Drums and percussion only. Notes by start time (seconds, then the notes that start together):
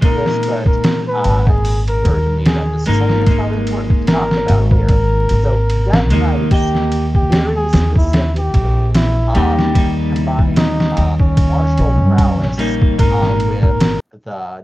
0.02 kick, ride
0.26 snare
0.43 ride
0.66 kick
0.84 snare, ride
1.24 ride
1.47 kick
1.65 open hi-hat
1.88 ride
2.05 kick, ride
2.46 snare, ride
2.86 ride
3.09 snare
3.26 kick, ride
3.67 ride
3.90 kick
4.07 snare, ride
4.31 snare
4.48 ride
4.71 kick
4.89 kick, ride
5.29 ride
5.70 ride
5.93 snare
6.10 ride
6.51 kick, ride
6.75 snare
6.92 ride
7.15 kick
7.32 snare, ride
7.73 snare, ride
7.96 kick
8.13 snare, ride
8.36 ride
8.54 kick, ride
8.94 snare, ride
9.35 ride
9.59 snare
9.75 kick, ride
10.16 ride
10.39 kick
10.56 snare, ride
10.80 snare
10.97 ride
11.20 kick
11.37 kick, ride
11.78 ride
12.18 kick, ride
12.42 snare
12.59 ride
12.82 kick
12.99 kick, ride
13.23 snare
13.40 ride
13.63 kick
13.80 snare, ride